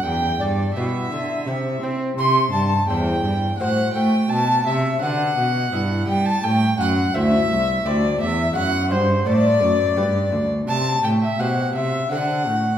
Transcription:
X:1
M:3/4
L:1/16
Q:1/4=85
K:Clyd
V:1 name="Flute"
g2 d2 e6- e z | c'2 a2 g4 f2 g2 | a2 e2 f6 g a | g2 f2 e4 d2 e2 |
f2 c2 d6- d z | a2 g e f2 e2 f4 |]
V:2 name="Violin"
g2 d2 e6- e z | c'2 a2 g4 f2 g2 | a2 e2 f6 g a | g2 f2 e4 d2 e2 |
f2 c2 d6- d z | a2 g e f2 e2 f4 |]
V:3 name="Lute"
z4 [B,EG]4 [CEG]4 | z4 [CEc]4 [CFc]4 | z4 [B,Fd]4 [B,Ee]4 | z4 [CEc]4 [CEc]4 |
z4 [DAc]4 [DGB]4 | z4 [CGc]4 [CDA]4 |]
V:4 name="Lute" clef=bass
E,,2 G,,2 B,,2 D,2 C,2 C2 | C,2 G,,2 E,,2 z2 A,,2 A,2 | B,,2 C,2 D,2 B,,2 G,,2 G,2 | A,,2 F,,2 D,,2 z2 D,,2 E,,2 |
F,,2 G,,2 A,,2 F,,2 G,,2 D,,2 | C,2 A,,2 B,,2 C,2 D,2 A,,2 |]
V:5 name="Cello" clef=bass
E,,2 G,,2 B,,2 D,2 C,2 C2 | C,2 G,,2 E,,2 G,,2 A,,2 A,2 | B,,2 C,2 D,2 B,,2 G,,2 G,2 | A,,2 F,,2 D,,2 C,,2 D,,2 E,,2 |
F,,2 G,,2 A,,2 F,,2 G,,2 D,,2 | C,2 A,,2 B,,2 C,2 D,2 A,,2 |]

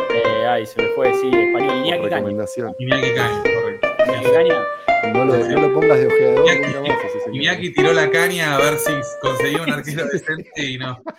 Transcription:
X:1
M:4/4
L:1/8
Q:"Swing" 1/4=226
K:Gphr
V:1 name="Hollow-body jazz guitar"
B c3 z B2 G- | G F2 G c4- | c4- c d B A- | A B2 z d e c =B- |
=B d2 z f _B G F- | F G2 =A2 A2 =B | c d2 B =B2 z2 | z2 G4 z2 |
B2 d3 c B z |]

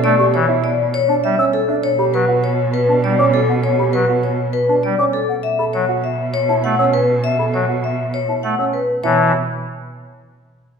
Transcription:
X:1
M:3/4
L:1/16
Q:1/4=100
K:Bm
V:1 name="Flute"
z c' z4 z a z e' z e | z b z4 z a z d' z f | z b z4 z a z d' z f | z b z4 z a z e' z2 |
z b z4 z a z e' z2 | a2 z8 z2 |]
V:2 name="Vibraphone"
d z c z d z c z e z A z | c z B z c z B z d z A z | c z B z c z B z d z A z | e z c z e z c z f z B z |
e z c z e z c z f z B z | c2 z8 z2 |]
V:3 name="Grand piano"
z G z E z3 D z C z D | z G z F z3 D z C z2 | z G z F z3 D z C z2 | z A z F z3 E z C z2 |
z A z F z3 E z C z2 | E2 z8 z2 |]
V:4 name="Pipe organ" clef=bass
A, z E, z4 z G, z3 | z2 F, z4 z G, z3 | z2 F, z4 z G, z3 | z2 F, z4 z A, z3 |
z2 F, z4 z A, z3 | E,2 z8 z2 |]
V:5 name="Cello" clef=bass
B,,12 | B,,12- | B,,12 | B,,12- |
B,,12 | B,,2 z8 z2 |]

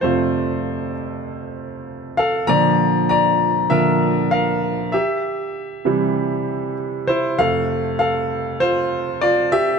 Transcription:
X:1
M:4/4
L:1/8
Q:1/4=98
K:F
V:1 name="Grand piano"
[Fc]3 z4 [Af] | [db]2 [db]2 [Be]2 [Bf]2 | [Ge]3 z4 [Ec] | [Af]2 [Af]2 [Fc]2 [Fd] [Ge] |]
V:2 name="Grand piano" clef=bass
[F,,C,A,]8 | [B,,D,F,]3 z [B,,D,F,] z3 | z3 [C,E,G,]3 z2 | [F,,C,A,] z6 z |]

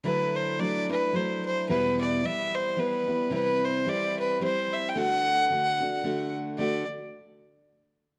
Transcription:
X:1
M:3/4
L:1/16
Q:"Swing" 1/4=110
K:Dmix
V:1 name="Fiddle"
B2 c2 d2 B2 c2 c2 | B2 d2 e2 c2 B4 | B2 c2 d2 B2 c2 e3/2 g/2 | f8- f2 z2 |
d2 z8 z2 |]
V:2 name="Steel-string acoustic guitar"
[D,F,A,DE]4 [F,A,DE]2 [A,DE]2 [F,A,DE]4 | [E,,B,,E,G,B,E]4 [E,G,B,E]4 [E,G,B,E]2 [E,G,B,E]2 | [C,E,G,CE]4 [E,G,CE]4 [E,G,CE]4 | [D,A,DF]4 [D,A,DF]2 [A,DF]2 [D,A,DF]4 |
[D,A,DF]2 z8 z2 |]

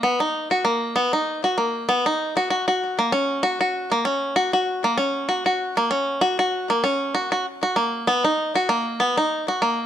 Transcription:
X:1
M:4/4
L:1/16
Q:"Swing 16ths" 1/4=97
K:F#
V:1 name="Five-string banjo"
B, D2 F A,2 B, D2 F A,2 B, D2 F | F F2 A, C2 F F2 A, C2 F F2 A, | C2 F F2 A, C2 F F2 A, C2 F F | z F A,2 B, D2 F A,2 B, D2 F A,2 |]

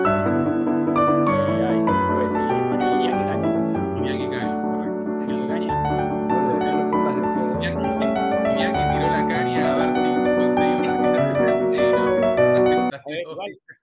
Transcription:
X:1
M:3/4
L:1/16
Q:1/4=98
K:D
V:1 name="Grand piano"
[ee']6 [dd']2 [cc']4 | [Bb]3 [Aa] [Gg]2 [Ff]2 [Gg]2 [Ee]2 | [Gg]4 [Ff]4 z4 | a f g2 a2 f2 b2 a2- |
a2 g e f d e g f g a2 | f2 e g f2 d2 g2 f d | e d e2 d B c e d2 f2 |]
V:2 name="Grand piano"
(3G,,2 [D,B,E]2 [D,B,E]2 (3[D,B,E]2 [D,B,E]2 [D,B,E]2 (3G,,2 [E,A,E]2 [E,A,E]2 | (3F,,2 [F,A,D]2 [F,A,D]2 (3B,,2 [G,B,D]2 [G,B,D]2 (3G,,2 [E,A,C]2 [E,A,C]2 | (3F,,2 [F,A,D]2 [F,A,D]2 (3[F,A,D]2 [F,A,D]2 [F,A,D]2 (3[F,A,D]2 [F,A,D]2 [F,A,D]2 | (3D,,2 [F,A,D]2 [F,A,D]2 (3[F,A,D]2 [F,A,D]2 [F,A,D]2 (3[F,A,D]2 [F,A,D]2 [F,A,D]2 |
(3E,,2 [G,A,C]2 [G,A,C]2 (3[G,A,C]2 [G,A,C]2 [G,A,C]2 (3D,,2 [F,A,D]2 [F,A,D]2 | (3B,,2 [F,B,D]2 [F,B,D]2 (3[F,B,D]2 [F,B,D]2 [F,B,D]2 (3[F,B,D]2 [F,B,D]2 [F,B,D]2 | (3C,2 [F,^A,F]2 [F,A,F]2 (3[F,A,F]2 [F,A,F]2 [F,A,F]2 (3B,,2 [F,B,F]2 [F,B,F]2 |]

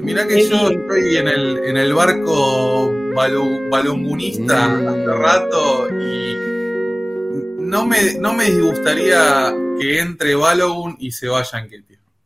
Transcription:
X:1
M:7/8
L:1/16
Q:1/4=107
K:Abmix
V:1 name="Clarinet"
A6 B2 A2 G2 A2 | A8 c4 z2 | z4 B2 d2 d4 c2 | B12 z2 |
z4 A2 c2 A2 F4 |]
V:2 name="Steel tongue drum"
C2 c C2 A C2 c C2 c C2 | A C2 c C2 A C2 A C2 A C | B,2 B B,2 G B,2 B B,2 B B,2 | G B,2 B B,2 G B,2 G B,2 G B, |
C2 c C2 A C2 c C2 c C2 |]
V:3 name="Steel tongue drum" clef=bass
A,12- A,2 | A,12- A,2 | G,12- G,2 | G,12- G,2 |
A,12- A,2 |]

